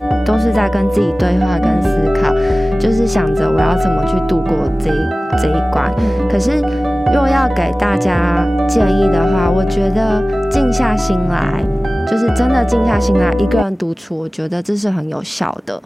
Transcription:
0.00 0.97 D4 medium
0.00 0.54 B4 medium
0.00 0.32 D5 medium
0.00 0.10 F#5 loud
0.11 0.99 B1 loud
0.11 1.41 F#5 loud
0.33 1.62 D5 medium
0.54 2.59 B4 medium
0.98 1.10 B2 loud
0.98 3.77 D4 medium
1.08 1.19 B1 loud
1.19 1.82 B1 loud
1.41 1.91 F#5 loud
1.63 3.48 D5 medium
1.85 2.47 E1 loud
1.85 3.14 G4 loud
2.06 3.37 E5 medium
2.28 3.58 F#5 medium
2.50 3.38 E1 loud
2.71 4.44 G3 medium
3.14 5.38 G4 medium
3.37 3.57 G1 loud
3.37 3.80 E5 medium
3.58 4.63 E1 loud
3.58 4.95 F#5 loud
3.80 5.11 E5 medium
4.03 6.64 E4 medium
4.45 5.37 G3 medium
4.67 5.01 E1 loud
4.89 5.38 G5 loud
5.00 5.10 E2 loud
5.11 6.83 E5 loud
5.32 5.95 B1 loud
5.32 6.63 F#5 loud
5.54 6.84 D5 medium
5.76 7.50 B4 medium
5.98 7.02 B1 loud
6.19 7.93 D4 medium
6.63 7.06 F#5 loud
6.84 7.28 D5 medium
7.06 7.95 B1 loud
7.06 8.36 F#5 loud
7.29 8.58 D5 medium
7.50 9.55 B4 medium
7.93 8.06 B2 medium
7.93 10.73 D4 medium
8.04 8.14 B1 loud
8.15 8.78 B1 loud
8.37 8.86 F#5 loud
8.58 10.43 D5 medium
8.80 9.43 E1 loud
8.80 10.10 G4 loud
9.02 10.32 E5 medium
9.23 10.54 F#5 loud
9.45 10.34 E1 loud
9.67 11.40 G3 medium
10.10 12.34 G4 medium
10.32 10.53 G1 loud
10.32 10.76 E5 medium
10.54 11.59 E1 loud
10.54 11.90 F#5 loud
10.76 12.06 E5 medium
10.98 13.59 E4 medium
11.41 12.33 G3 loud
11.63 11.97 E1 loud
11.84 12.34 G5 loud
11.95 12.06 E2 loud
12.07 13.63 E5 loud
12.28 12.91 B1 loud
12.28 13.63 B3 medium
12.28 13.63 D4 medium
12.28 13.58 F#5 loud
12.49 13.63 D5 medium
12.72 13.63 B4 loud
12.93 13.63 B1 loud
13.15 13.63 D4 medium
13.59 13.63 F#5 loud

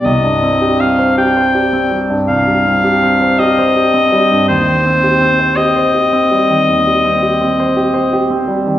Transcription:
0.05 2.25 C2 soft
0.05 0.81 D#5 medium
0.24 0.54 G2 soft
0.42 0.73 C4 soft
0.62 0.92 G4 soft
0.80 1.10 C4 soft
0.80 1.17 F5 medium
0.99 1.29 C5 soft
1.18 1.48 G4 soft
1.18 1.99 G5 medium
1.37 1.66 C5 soft
1.55 1.84 G4 soft
1.73 2.03 C4 soft
1.91 2.21 G3 soft
2.10 2.40 G2 soft
2.28 4.45 C2 soft
2.28 3.40 F5 medium
2.48 2.77 G3 soft
2.66 2.96 C4 soft
2.84 3.14 G4 soft
3.02 3.32 C4 soft
3.21 3.50 C5 soft
3.39 3.68 G4 soft
3.39 4.48 D#5 medium
3.59 3.87 C5 soft
3.76 4.05 G4 soft
3.94 4.23 C4 soft
4.12 4.42 G3 medium
4.31 4.49 G2 soft
4.48 6.65 D#2 medium
4.48 5.58 C5 medium
4.67 4.96 D#3 soft
4.86 5.14 C4 soft
5.04 5.32 G4 soft
5.21 5.50 C4 soft
5.39 5.69 C5 medium
5.56 5.87 G4 soft
5.56 8.48 D#5 medium
5.76 6.06 C5 soft
5.94 6.24 G4 soft
6.13 6.43 C4 soft
6.31 6.61 G3 soft
6.50 6.79 D#3 soft
6.69 8.79 D#2 soft
6.87 7.16 G3 soft
7.04 7.33 C4 soft
7.23 7.51 G4 soft
7.41 7.70 C4 soft
7.60 7.88 C5 medium
7.77 8.05 G4 soft
7.94 8.23 C5 medium
8.13 8.42 G4 medium
8.30 8.59 C4 soft
8.48 8.77 G3 medium
8.67 8.79 D#3 soft

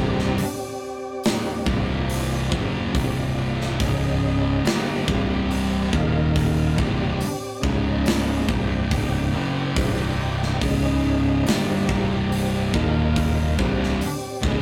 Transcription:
0.00 0.35 C1 loud
0.00 0.37 C2 medium
0.00 0.37 G2 medium
0.00 0.38 C3 loud
0.00 3.76 C4 medium
0.00 1.65 G4 medium
0.00 3.76 D5 medium
0.19 snare soft
0.38 open hi-hat medium
1.24 snare loud
1.24 open hi-hat medium
1.66 2.48 C1 medium
1.66 2.51 C2 medium
1.66 2.51 G2 medium
1.66 2.51 C3 loud
1.66 3.78 F4 medium
1.66 kick loud
2.10 open hi-hat medium
2.52 2.92 F#1 medium
2.52 2.93 F#2 medium
2.52 2.93 C#3 loud
2.52 2.93 F#3 loud
2.52 kick loud
2.94 3.76 C1 medium
2.94 3.78 C2 medium
2.94 3.79 G2 loud
2.94 3.79 C3 loud
2.94 kick loud
2.94 open hi-hat medium
3.61 snare soft
3.79 4.61 C#1 medium
3.79 4.64 C#2 medium
3.79 4.64 G#2 medium
3.79 4.64 C#3 loud
3.79 4.65 C#4 medium
3.79 4.64 G#4 medium
3.79 4.65 D#5 medium
3.79 kick loud
3.79 open hi-hat medium
4.64 5.04 G1 medium
4.64 5.06 G2 medium
4.64 5.06 D3 medium
4.64 5.06 G3 medium
4.64 5.92 C4 medium
4.64 5.92 G4 medium
4.64 5.92 D5 medium
4.64 snare loud
4.64 open hi-hat medium
5.08 5.89 C1 medium
5.08 5.92 C2 medium
5.08 5.92 G2 medium
5.08 5.92 C3 loud
5.08 kick loud
5.51 open hi-hat soft
5.93 6.74 D#1 loud
5.93 6.77 D#2 loud
5.93 6.77 A#2 medium
5.93 6.78 D#3 loud
5.93 6.77 D#4 medium
5.93 6.77 A#4 medium
5.93 6.77 F5 medium
5.93 kick loud
6.36 kick loud
6.36 open hi-hat medium
6.76 7.18 C1 loud
6.76 7.20 C2 medium
6.76 7.20 G2 loud
6.76 7.20 C3 medium
6.76 7.62 C4 medium
6.76 7.62 G4 medium
6.76 7.62 D5 medium
6.76 kick loud
7.21 open hi-hat medium
7.60 8.44 C#1 loud
7.60 8.47 C#2 medium
7.60 8.47 G#2 loud
7.60 8.46 C#4 medium
7.60 8.46 G#4 medium
7.60 8.46 D#5 medium
7.60 kick loud
7.64 8.47 C#3 loud
8.06 snare loud
8.06 open hi-hat medium
8.47 8.88 C1 loud
8.47 8.90 C2 loud
8.47 8.90 G2 medium
8.47 8.90 C3 loud
8.47 10.58 C4 medium
8.47 10.59 D5 medium
8.47 10.58 G5 medium
8.47 kick loud
8.91 9.31 C#1 medium
8.91 9.32 C#2 medium
8.91 9.32 G#2 loud
8.91 9.33 C#3 loud
8.91 kick loud
8.91 open hi-hat medium
9.33 9.73 F#1 loud
9.33 9.75 F#2 loud
9.33 9.75 C#3 loud
9.33 9.75 F#3 loud
9.76 10.57 C1 loud
9.76 10.60 C2 loud
9.76 10.60 G2 loud
9.76 10.60 C3 loud
9.76 kick loud
9.76 open hi-hat medium
10.43 snare soft
10.61 11.42 C#1 medium
10.61 11.45 C#2 medium
10.61 11.45 G#2 medium
10.61 11.45 C#3 loud
10.61 11.46 C#4 medium
10.61 11.46 G#4 medium
10.61 11.46 D#5 medium
10.61 kick loud
10.61 open hi-hat medium
11.46 11.86 G1 medium
11.46 11.87 G2 medium
11.46 11.88 D3 medium
11.46 11.88 G3 loud
11.46 12.73 C4 medium
11.46 12.73 G4 medium
11.46 12.73 D5 medium
11.46 snare loud
11.46 open hi-hat medium
11.89 12.70 C1 medium
11.89 12.72 C2 medium
11.89 12.73 G2 loud
11.89 12.73 C3 loud
11.89 kick loud
12.32 open hi-hat medium
12.74 13.55 D#1 loud
12.74 13.57 D#2 loud
12.74 13.57 A#2 loud
12.74 13.58 D#3 medium
12.74 13.58 D#4 medium
12.74 13.58 A#4 medium
12.74 13.58 F5 medium
12.74 kick loud
13.16 kick loud
13.16 open hi-hat medium
13.59 13.98 C1 medium
13.59 14.00 C2 medium
13.59 14.00 G2 loud
13.59 14.00 C3 medium
13.59 14.43 C4 medium
13.59 14.43 G4 medium
13.59 14.43 D5 medium
13.59 kick loud
13.83 snare soft
14.01 open hi-hat medium
14.43 14.62 C#1 loud
14.43 14.62 C#2 medium
14.43 14.62 G#2 medium
14.43 14.62 C#3 loud
14.43 14.62 C#4 medium
14.43 14.62 G#4 medium
14.43 14.62 D#5 medium
14.43 kick loud

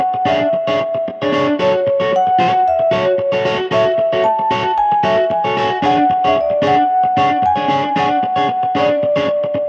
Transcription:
0.00 0.30 F#5 medium
0.00 muted clean electric guitar stroke soft
0.14 muted clean electric guitar stroke soft
0.25 0.46 D4 medium
0.25 0.41 G#4 medium
0.25 0.39 C#5 medium
0.25 1.03 E5 medium
0.40 muted clean electric guitar stroke soft
0.53 muted clean electric guitar stroke soft
0.67 0.79 D4 medium
0.67 0.80 G#4 medium
0.67 0.80 C#5 medium
0.81 muted clean electric guitar stroke soft
0.95 muted clean electric guitar stroke soft
1.08 muted clean electric guitar stroke soft
1.22 1.31 D4 medium
1.22 1.32 G#4 medium
1.22 1.32 C#5 medium
1.32 1.52 D4 loud
1.32 1.47 G#4 loud
1.32 1.47 C#5 loud
1.48 muted clean electric guitar stroke soft
1.59 1.79 F#4 medium
1.59 1.74 A4 medium
1.59 1.72 C#5 loud
1.59 2.15 C#5 medium
1.74 muted clean electric guitar stroke soft
1.87 muted clean electric guitar stroke medium
2.00 2.11 F#4 medium
2.00 2.12 A4 medium
2.00 2.12 C#5 medium
2.12 2.69 F#5 loud
2.12 muted clean electric guitar stroke soft
2.27 muted clean electric guitar stroke soft
2.39 2.59 F#4 medium
2.39 2.52 A4 loud
2.39 2.52 C#5 loud
2.53 muted clean electric guitar stroke soft
2.68 2.94 E5 loud
2.79 muted clean electric guitar stroke soft
2.91 3.11 F#4 medium
2.91 3.06 A4 medium
2.91 3.05 C#5 loud
2.96 3.44 C#5 medium
3.06 muted clean electric guitar stroke medium
3.18 muted clean electric guitar stroke soft
3.32 3.44 F#4 soft
3.32 3.44 A4 medium
3.32 3.45 C#5 medium
3.45 3.65 F#4 medium
3.45 3.58 A4 loud
3.45 3.57 C#5 loud
3.58 muted clean electric guitar stroke medium
3.71 3.91 F#4 loud
3.71 3.86 A4 medium
3.71 3.84 C#5 loud
3.71 4.27 E5 medium
3.86 muted clean electric guitar stroke soft
3.98 muted clean electric guitar stroke soft
4.12 4.24 F#4 medium
4.12 4.25 A4 medium
4.12 4.25 C#5 medium
4.24 4.79 A5 medium
4.24 muted clean electric guitar stroke soft
4.39 muted clean electric guitar stroke soft
4.51 4.71 F#4 medium
4.51 4.64 A4 medium
4.51 4.63 C#5 loud
4.64 muted clean electric guitar stroke soft
4.78 5.05 G#5 loud
4.92 muted clean electric guitar stroke medium
5.03 5.24 F#4 medium
5.03 5.18 A4 medium
5.03 5.16 C#5 medium
5.03 5.32 E5 medium
5.18 muted clean electric guitar stroke soft
5.30 5.81 G#5 medium
5.30 muted clean electric guitar stroke soft
5.44 5.56 F#4 soft
5.44 5.56 A4 medium
5.44 5.57 C#5 medium
5.57 5.77 F#4 medium
5.57 5.70 A4 loud
5.57 5.69 C#5 medium
5.71 muted clean electric guitar stroke medium
5.82 6.03 D4 loud
5.82 5.98 G#4 loud
5.82 5.96 C#5 loud
5.82 6.27 F#5 loud
5.97 muted clean electric guitar stroke soft
6.10 muted clean electric guitar stroke medium
6.24 6.35 D4 soft
6.24 6.36 G#4 medium
6.24 6.36 C#5 medium
6.24 6.39 E5 medium
6.36 muted clean electric guitar stroke soft
6.41 6.66 D5 medium
6.50 muted clean electric guitar stroke soft
6.62 6.82 D4 medium
6.62 6.76 G#4 loud
6.62 6.75 C#5 loud
6.67 7.47 F#5 loud
6.77 muted clean electric guitar stroke medium
7.04 muted clean electric guitar stroke medium
7.17 7.36 D4 medium
7.17 7.30 G#4 medium
7.17 7.29 C#5 loud
7.31 muted clean electric guitar stroke medium
7.42 7.99 G#5 loud
7.42 muted clean electric guitar stroke soft
7.56 7.67 D4 medium
7.56 7.68 G#4 medium
7.56 7.68 C#5 medium
7.68 7.89 D4 medium
7.68 7.84 G#4 medium
7.68 7.83 C#5 loud
7.84 muted clean electric guitar stroke medium
7.96 8.16 D4 loud
7.96 8.09 G#4 loud
7.96 8.08 C#5 medium
7.96 8.80 F#5 loud
8.09 muted clean electric guitar stroke soft
8.23 muted clean electric guitar stroke medium
8.36 8.47 D4 soft
8.36 8.48 G#4 medium
8.36 8.48 C#5 medium
8.48 muted clean electric guitar stroke medium
8.63 muted clean electric guitar stroke soft
8.75 8.95 D4 medium
8.75 8.90 G#4 medium
8.75 8.89 C#5 medium
8.75 9.69 D5 medium
8.90 muted clean electric guitar stroke soft
9.03 muted clean electric guitar stroke soft
9.16 9.26 D4 medium
9.16 9.27 G#4 medium
9.16 9.27 C#5 medium
9.28 muted clean electric guitar stroke soft
9.44 muted clean electric guitar stroke medium
9.54 muted clean electric guitar stroke medium

